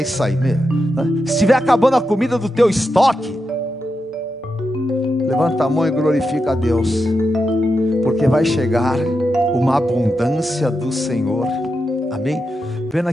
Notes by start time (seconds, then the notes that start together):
Already playing: D5
0.13 C3
0.42 E3
0.71 D4
0.99 E4
1.29 D5
1.61 E4
1.91 D5
2.22 A#2
2.55 A3
2.86 D4
3.19 A4
3.49 D5
3.81 A4
4.13 D5
4.44 A2
4.59 F#4
4.75 C4
4.89 C5
5.04 C4
5.20 C5
5.33 F#5
5.49 F#4
5.62 C4
5.76 C5
5.93 D5
6.06 C5
6.20 F#5
6.35 F#4
6.47 F2
6.63 E4
6.78 A3
6.92 A4
7.06 A3
7.20 A4
7.35 E5
7.48 E4
7.63 A3
7.78 A4
7.92 B4
8.05 A4
8.20 E5
8.34 E4
8.50 G2
8.63 F4
8.77 B3
8.90 B4
9.06 B3
9.20 B4
9.35 F5
9.48 F4
9.62 B3
9.77 B4
9.91 C5
10.06 B4
10.21 F5
10.36 F4
10.50 D3
10.66 F#4
10.82 C4
10.96 C5
11.13 C4
11.27 C5
11.43 F#5
11.58 F#4
11.73 C4
11.88 C5
12.02 D5
12.17 C5
12.32 F#5
12.48 F#4
12.62 A2
12.77 F#4